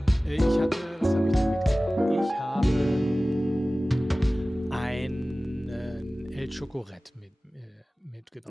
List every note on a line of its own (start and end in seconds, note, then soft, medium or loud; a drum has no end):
0.07 0.48 D2 loud
0.07 kick loud
0.07 closed hi-hat medium
0.38 0.63 A3 medium
0.38 0.64 C#4 medium
0.38 0.64 E4 medium
0.38 0.65 F#4 medium
0.38 0.65 B4 medium
0.38 kick medium
0.38 shaker soft
0.59 0.69 E2 medium
0.71 cross-stick medium
0.71 closed hi-hat medium
1.01 1.99 F#2 medium
1.01 1.50 A3 medium
1.01 1.51 C#4 medium
1.01 1.51 E4 medium
1.01 1.36 F#4 medium
1.01 1.34 C#5 medium
1.01 shaker soft
1.34 1.66 C#5 medium
1.34 1.65 F#5 medium
1.34 kick medium
1.34 closed hi-hat medium
1.66 1.86 A4 soft
1.66 1.86 D5 medium
1.66 1.97 E5 medium
1.66 kick medium
1.66 shaker medium
1.87 2.18 F#4 soft
1.87 2.17 C#5 medium
1.97 2.23 G#3 medium
1.97 2.23 C4 medium
1.97 2.23 D#4 medium
1.97 2.24 F4 medium
1.97 2.24 A#4 medium
1.97 2.17 F5 medium
2.18 2.30 G5 medium
2.30 2.60 G#5 medium
2.55 6.60 G3 medium
2.55 6.62 B3 medium
2.61 6.64 E1 medium
2.61 6.64 D4 medium
2.61 6.65 F#4 medium
2.61 kick medium
2.61 ride medium
2.68 6.67 A4 medium
3.91 mid tom medium
4.10 floor tom medium
4.22 kick medium